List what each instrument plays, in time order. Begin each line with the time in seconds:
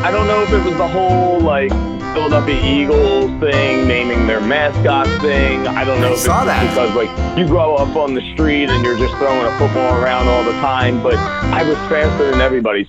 Already playing: steel-string acoustic guitar C3, tenor saxophone C4
0.01 steel-string acoustic guitar C4 E4, muted upright bass stroke
0.17 upright bass E2, steel-string acoustic guitar G2
0.33 muted upright bass stroke
0.47 upright bass C2, steel-string acoustic guitar E3 A#3 C4 E4
0.62 steel-string acoustic guitar C4 E4, muted upright bass stroke
0.78 upright bass C2, steel-string acoustic guitar C3
0.93 upright bass G2
1.09 upright bass A2, steel-string acoustic guitar E3 A#3 C4 E4
1.24 steel-string acoustic guitar C4 E4, muted upright bass stroke
1.39 upright bass E2, steel-string acoustic guitar G2
1.54 muted upright bass stroke
1.69 upright bass C2, steel-string acoustic guitar E3 A#3 C4 E4
1.84 steel-string acoustic guitar C4 E4
2.00 upright bass C2, steel-string acoustic guitar C3, tenor saxophone G4
2.16 upright bass G2, tenor saxophone E4
2.29 upright bass A2, steel-string acoustic guitar E3 A#3 C4 E4, tenor saxophone D4
2.45 tenor saxophone C4, steel-string acoustic guitar C4 E4
2.60 upright bass E2, steel-string acoustic guitar G2, tenor saxophone A3
2.77 tenor saxophone G3, muted upright bass stroke
2.91 upright bass C2, steel-string acoustic guitar E3 A#3 C4 E4, tenor saxophone G3
3.06 steel-string acoustic guitar C4 E4, muted upright bass stroke
3.21 upright bass C2, steel-string acoustic guitar C3
3.38 upright bass G2
3.52 upright bass A2, steel-string acoustic guitar E3 A#3 C4 E4, tenor saxophone D#4
3.67 steel-string acoustic guitar C4 E4, muted upright bass stroke
3.82 upright bass E2, steel-string acoustic guitar G2
3.98 tenor saxophone C4, muted upright bass stroke
4.13 upright bass C2, steel-string acoustic guitar E3 A#3 C4 E4, tenor saxophone A#3
4.28 tenor saxophone G3, steel-string acoustic guitar C4 E4
4.43 upright bass C2, steel-string acoustic guitar C3
4.60 upright bass G2
4.73 upright bass A2, steel-string acoustic guitar E3 A#3 C4 E4
4.88 steel-string acoustic guitar C4 E4, muted upright bass stroke
5.04 upright bass E2, steel-string acoustic guitar G2, tenor saxophone A#4
5.19 tenor saxophone C5, muted upright bass stroke
5.33 upright bass C2, steel-string acoustic guitar E3 A#3 C4 E4, tenor saxophone A#4
5.49 steel-string acoustic guitar C4 E4, tenor saxophone G4
5.65 upright bass C2, steel-string acoustic guitar C3, tenor saxophone D#4
5.80 upright bass G2, tenor saxophone G4
5.94 upright bass A2, steel-string acoustic guitar E3 A#3 C4 E4, tenor saxophone D#4
6.09 tenor saxophone C4, steel-string acoustic guitar C4 E4, muted upright bass stroke
6.25 upright bass E2, steel-string acoustic guitar G2, tenor saxophone A#3
6.41 tenor saxophone C4, muted upright bass stroke
6.55 upright bass E2, steel-string acoustic guitar E3 A#3 C4 E4
6.71 steel-string acoustic guitar C4 E4, muted upright bass stroke
6.86 upright bass F1, steel-string acoustic guitar F2
7.02 upright bass C2
7.16 upright bass D2, steel-string acoustic guitar D#3 A3 C4 F4
7.31 steel-string acoustic guitar C4 F4, muted upright bass stroke
7.47 upright bass A1, steel-string acoustic guitar C3
7.63 muted upright bass stroke
7.77 upright bass F1, steel-string acoustic guitar D#3 A3 C4 F4
7.93 steel-string acoustic guitar C4 F4, muted upright bass stroke
8.08 upright bass F1, steel-string acoustic guitar F2
8.23 upright bass C2
8.37 upright bass D2, steel-string acoustic guitar D#3 A3 C4 F4
8.53 muted upright bass stroke
8.68 upright bass A1, steel-string acoustic guitar A2, tenor saxophone C5
8.84 tenor saxophone C5, muted upright bass stroke
8.99 upright bass A#1, steel-string acoustic guitar A#2, tenor saxophone C5
9.14 tenor saxophone G4, muted upright bass stroke
9.28 upright bass C2, steel-string acoustic guitar C3, tenor saxophone D#4
9.44 upright bass G2, tenor saxophone G4
9.58 upright bass A2, steel-string acoustic guitar E3 A#3 C4 E4, tenor saxophone D#4
9.74 tenor saxophone C4, steel-string acoustic guitar C4 E4, muted upright bass stroke
9.89 upright bass E2, steel-string acoustic guitar G2, tenor saxophone A#3
10.05 tenor saxophone C4, muted upright bass stroke
10.19 upright bass C2, steel-string acoustic guitar E3 A#3 C4 E4
10.35 steel-string acoustic guitar C4 E4
10.50 upright bass C2, steel-string acoustic guitar C3
10.66 upright bass G2
10.80 upright bass A2, steel-string acoustic guitar E3 A#3 C4 E4
10.97 muted upright bass stroke
11.11 upright bass E2, steel-string acoustic guitar G2, tenor saxophone G4
11.26 tenor saxophone D4, muted upright bass stroke
11.41 upright bass A1, steel-string acoustic guitar E3 A#3 C4 E4, tenor saxophone C4
11.56 steel-string acoustic guitar C4 E4, tenor saxophone E4, muted upright bass stroke
11.72 upright bass G1, steel-string acoustic guitar G3, tenor saxophone G4
11.88 upright bass D2, tenor saxophone D4
12.01 upright bass E2, steel-string acoustic guitar G3 B3 F4, tenor saxophone D4
12.17 steel-string acoustic guitar B3 F4, tenor saxophone E4, muted upright bass stroke
12.32 upright bass B1, steel-string acoustic guitar D3, tenor saxophone D4